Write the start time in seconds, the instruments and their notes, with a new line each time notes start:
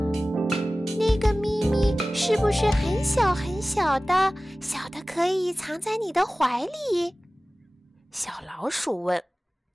Already playing: fingered electric bass D2, tine electric piano F3 A3 C4 D4 A4
0.14 closed hi-hat
0.34 tine electric piano F3 A3 C4 D4 G4
0.50 cross-stick, closed hi-hat
0.87 closed hi-hat
1.07 kick, closed hi-hat
1.24 kick, closed hi-hat
1.48 muted fingered electric bass stroke
1.61 fingered electric bass D2, tine electric piano F3 A3 C4 D4 B4, closed hi-hat
1.72 tine electric piano C5
1.82 kick, closed hi-hat
1.98 tine electric piano A4 D5, cross-stick, closed hi-hat
2.22 tine electric piano C5 F5
2.34 fingered electric bass B1, tine electric piano G5, closed hi-hat
2.39 tine electric piano D5
2.59 tine electric piano D5 A5
2.67 tine electric piano D#3 A3
2.72 fingered electric bass C2, tine electric piano C4, kick, ride
2.79 tine electric piano D4
2.83 tine electric piano G4